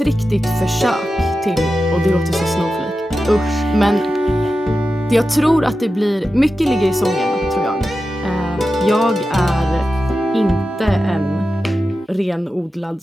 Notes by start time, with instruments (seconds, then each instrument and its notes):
0.05 upright bass A1, nylon-string guitar A3
0.42 accordion D4, twelve-string acoustic guitar F#4
0.80 accordion E4, twelve-string acoustic guitar G4, nylon-string guitar G4 A4 C#5
1.18 upright bass E2
1.56 upright bass E2, nylon-string guitar E3, accordion G4, twelve-string acoustic guitar B4
2.33 accordion E4, nylon-string guitar G4 A4 C#5, twelve-string acoustic guitar A4
3.10 upright bass D2, nylon-string guitar D3, accordion D4, twelve-string acoustic guitar F#4
3.16 accordion E4, twelve-string acoustic guitar G4
3.23 accordion D4, twelve-string acoustic guitar F#4
3.88 nylon-string guitar C4 D4 F#4
4.28 upright bass A1
4.66 upright bass A1, nylon-string guitar A3
5.45 nylon-string guitar C4 D4 F#4
6.24 upright bass G1, nylon-string guitar G3
6.64 accordion D4, twelve-string acoustic guitar F#4
7.02 accordion D4, nylon-string guitar G4 A4 B4, twelve-string acoustic guitar G4
7.42 upright bass D2
7.80 upright bass D2, nylon-string guitar D3, accordion G4, twelve-string acoustic guitar B4
8.57 accordion D4, nylon-string guitar G4 A4 B4, twelve-string acoustic guitar A4
8.67 twelve-string acoustic guitar A4
8.74 twelve-string acoustic guitar A4
8.81 twelve-string acoustic guitar A4
8.89 twelve-string acoustic guitar A4
8.95 twelve-string acoustic guitar A4
9.01 twelve-string acoustic guitar A4
9.09 twelve-string acoustic guitar A4
9.16 twelve-string acoustic guitar A4
9.23 twelve-string acoustic guitar A4
9.34 upright bass C2, nylon-string guitar C3, accordion E4, twelve-string acoustic guitar G4
9.38 accordion D4, twelve-string acoustic guitar F#4
9.47 accordion E4, twelve-string acoustic guitar G4
10.09 nylon-string guitar C4 E4 G4
10.49 upright bass G2
10.87 upright bass G2, nylon-string guitar G3
11.64 nylon-string guitar C4 E4 G4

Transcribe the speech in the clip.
riktigt försök till, och det låter så snowflake, usch, men Det jag tror att det blir, mycket ligger i sången tror jag. Eh, jag är inte en renodlad